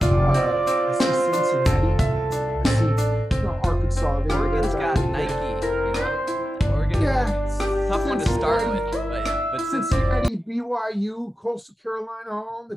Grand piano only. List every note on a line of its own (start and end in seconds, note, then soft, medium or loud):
0.01 0.24 F4 medium
0.34 0.57 C4 medium
0.67 0.90 C4 medium
1.00 1.23 C4 medium
1.33 1.56 D4 medium
1.66 1.89 C4 medium
1.99 2.22 E5 medium
2.32 2.55 D4 medium
2.65 2.88 C4 medium
2.98 3.21 D4 medium
3.31 3.54 C4 medium
3.64 3.86 F4 medium
3.97 4.19 C4 medium
4.29 4.52 G4 medium
4.63 4.86 E4 medium
4.96 5.19 F4 medium
5.29 5.52 D4 medium
5.62 5.85 E4 medium
5.95 6.18 D4 medium
6.28 6.51 E4 medium
6.61 6.84 D4 medium
6.94 7.17 G4 medium
7.27 7.50 D4 medium
7.60 7.83 G4 medium
7.93 8.16 E4 medium
8.26 8.49 F4 medium
8.59 8.82 D4 medium
8.92 9.15 E4 medium
9.26 9.48 D4 medium
9.58 9.81 E4 medium
9.91 10.14 C4 medium
10.24 10.28 F4 medium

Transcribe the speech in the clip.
Uh, I see Cincinnati. I see you know, Arkansas. They Oregon's got Nike, you know. Oregon, yeah, tough one to start with, but yeah, but Cincinnati, BYU, Coastal Carolina, all in the